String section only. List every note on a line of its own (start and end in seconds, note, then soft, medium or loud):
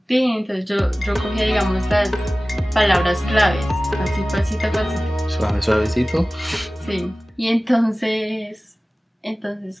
0.79 2.56 B3 medium
0.79 2.56 D#4 medium
0.79 2.56 F#4 medium
2.58 4.35 C#3 medium
2.58 4.35 C#4 medium
2.58 4.35 F4 medium
2.58 4.35 G#4 medium
4.38 7.92 D#3 medium
4.38 7.92 D#4 medium
4.38 7.92 F#4 medium
4.38 7.92 A#4 medium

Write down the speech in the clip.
sí, entonces yo, yo cogía, digamos, las palabras claves, así pasito a pasito. Suave, suavecito. Sí. Y entonces, entonces,